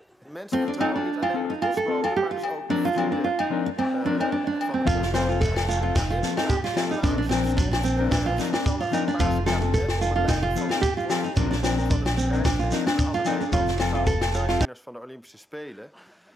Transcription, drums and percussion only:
0.81 low agogo medium
1.23 low agogo medium
1.62 low agogo medium
2.04 low agogo medium
2.43 low agogo medium
2.98 low agogo medium
3.39 low agogo medium
3.79 low agogo medium
4.21 low agogo medium
4.61 low agogo medium
4.87 kick medium
4.87 shekere medium
5.02 snare soft
5.14 snare medium
5.14 low agogo medium
5.14 shekere medium
5.30 shekere soft
5.42 kick medium
5.42 shekere medium
5.56 snare medium
5.56 low agogo medium
5.70 shekere medium
5.96 kick medium
5.96 snare medium
5.96 low agogo medium
5.96 shekere medium
6.23 snare soft
6.23 shekere medium
6.37 snare medium
6.37 low agogo medium
6.50 kick medium
6.50 shekere medium
6.65 snare soft
6.65 shekere soft
6.77 snare medium
6.77 low agogo medium
6.77 shekere medium
6.92 shekere soft
7.04 kick medium
7.04 shekere medium
7.31 snare medium
7.31 low agogo medium
7.31 shekere medium
7.47 shekere soft
7.58 kick medium
7.58 shekere medium
7.73 snare medium
7.73 low agogo medium
7.85 shekere medium
8.12 kick medium
8.12 snare medium
8.12 low agogo medium
8.12 shekere medium
8.39 snare soft
8.39 shekere medium
8.54 snare medium
8.54 low agogo medium
8.66 kick medium
8.66 shekere medium
8.81 shekere soft
8.93 low agogo medium
8.93 shekere medium
9.08 shekere soft
9.20 kick medium
9.20 shekere medium
9.47 snare medium
9.47 low agogo medium
9.47 shekere medium
9.62 shekere soft
9.74 kick medium
9.74 shekere medium
9.88 snare medium
9.88 low agogo medium
10.02 shekere medium
10.29 kick medium
10.29 snare medium
10.29 low agogo medium
10.29 shekere medium
10.56 shekere medium
10.70 snare medium
10.70 low agogo medium
10.83 kick medium
10.83 shekere medium
10.98 shekere soft
11.10 snare medium
11.10 low agogo medium
11.10 shekere medium
11.25 shekere soft
11.36 kick medium
11.36 shekere medium
11.52 snare soft
11.52 shekere soft
11.64 snare medium
11.64 low agogo medium
11.64 shekere medium
11.78 shekere soft
11.90 kick medium
11.90 shekere medium
12.06 snare medium
12.06 low agogo medium
12.06 shekere soft
12.18 shekere medium
12.33 shekere soft
12.45 kick medium
12.45 snare medium
12.45 low agogo medium
12.45 shekere medium
12.60 shekere soft
12.71 snare soft
12.71 shekere medium
12.87 snare medium
12.87 low agogo medium
12.87 shekere soft
12.99 kick medium
12.99 shekere medium
13.14 shekere soft
13.25 low agogo medium
13.25 shekere medium
13.41 shekere soft
13.53 kick medium
13.53 shekere medium
13.68 snare soft
13.80 snare medium
13.80 low agogo medium
13.80 shekere medium
13.95 shekere soft
14.07 kick medium
14.07 shekere medium
14.21 snare medium
14.21 low agogo medium
14.34 shekere medium
14.49 snare soft
14.61 kick medium
14.61 snare medium
14.61 low agogo medium
14.61 shekere medium

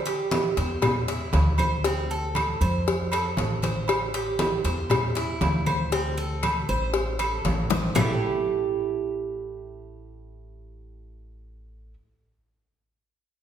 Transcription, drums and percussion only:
0.07 cowbell medium
0.07 high conga soft
0.31 cowbell medium
0.31 high conga loud
0.31 low timbale medium
0.31 low agogo medium
0.57 cowbell medium
0.57 high conga soft
0.57 low agogo medium
0.82 cowbell loud
0.82 high conga soft
0.82 low conga medium
0.82 low agogo loud
0.82 claves medium
1.08 cowbell medium
1.08 high conga soft
1.33 cowbell medium
1.33 high conga medium
1.33 low timbale medium
1.33 low agogo medium
1.58 high conga medium
1.58 low agogo loud
1.58 claves medium
1.84 cowbell loud
1.84 high conga soft
2.10 high conga soft
2.35 cowbell medium
2.35 high conga medium
2.35 low timbale medium
2.35 low agogo loud
2.35 claves medium
2.61 high conga soft
2.61 low agogo medium
2.87 cowbell loud
2.87 high conga soft
3.12 cowbell medium
3.12 high conga soft
3.12 low agogo loud
3.12 claves medium
3.37 cowbell medium
3.37 high conga medium
3.37 low timbale medium
3.62 cowbell medium
3.62 high conga medium
3.62 low agogo medium
3.88 cowbell loud
3.88 high conga soft
3.88 low agogo loud
3.88 claves medium
4.14 cowbell medium
4.14 high conga soft
4.39 cowbell medium
4.39 high conga loud
4.39 low timbale medium
4.39 low agogo medium
4.64 cowbell medium
4.64 high conga soft
4.64 low agogo medium
4.90 cowbell loud
4.90 high conga soft
4.90 low conga medium
4.90 low agogo loud
4.90 claves medium
5.16 cowbell medium
5.16 high conga soft
5.41 cowbell medium
5.41 high conga medium
5.41 low timbale medium
5.41 low agogo medium
5.67 high conga medium
5.67 low agogo loud
5.67 claves medium
5.92 cowbell loud
5.92 high conga soft
6.18 high conga soft
6.43 cowbell medium
6.43 high conga medium
6.43 low timbale medium
6.43 low agogo loud
6.43 claves medium
6.69 high conga soft
6.69 low agogo medium
6.94 cowbell loud
6.94 high conga soft
7.19 cowbell medium
7.19 high conga soft
7.19 low agogo loud
7.19 claves medium
7.45 cowbell medium
7.45 high conga medium
7.45 low timbale medium
7.70 cowbell medium
7.70 high bongo loud
7.70 high conga medium
7.70 low agogo medium
7.95 low bongo loud
7.95 low conga loud
7.95 low timbale loud
7.95 claves loud

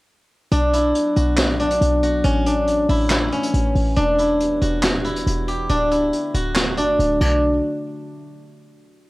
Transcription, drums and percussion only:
0.52 closed hi-hat medium
0.73 closed hi-hat medium
0.95 closed hi-hat medium
1.16 closed hi-hat medium
1.37 snare loud
1.37 clap loud
1.37 closed hi-hat loud
1.60 closed hi-hat soft
1.70 closed hi-hat medium
1.81 closed hi-hat medium
2.03 closed hi-hat medium
2.24 closed hi-hat medium
2.46 closed hi-hat medium
2.67 closed hi-hat medium
2.89 open hi-hat medium
3.10 snare loud
3.10 clap loud
3.10 closed hi-hat loud
3.32 closed hi-hat soft
3.43 closed hi-hat medium
3.54 closed hi-hat medium
3.75 open hi-hat soft
3.97 closed hi-hat medium
4.19 closed hi-hat medium
4.40 closed hi-hat medium
4.62 closed hi-hat medium
4.83 snare loud
4.83 clap loud
4.83 closed hi-hat loud
5.05 closed hi-hat soft
5.16 closed hi-hat medium
5.27 closed hi-hat medium
5.48 closed hi-hat medium
5.70 closed hi-hat medium
5.91 closed hi-hat medium
6.13 closed hi-hat medium
6.34 closed hi-hat medium
6.55 snare loud
6.55 clap medium
6.55 closed hi-hat medium
6.78 closed hi-hat medium
6.99 closed hi-hat medium
7.21 crash medium

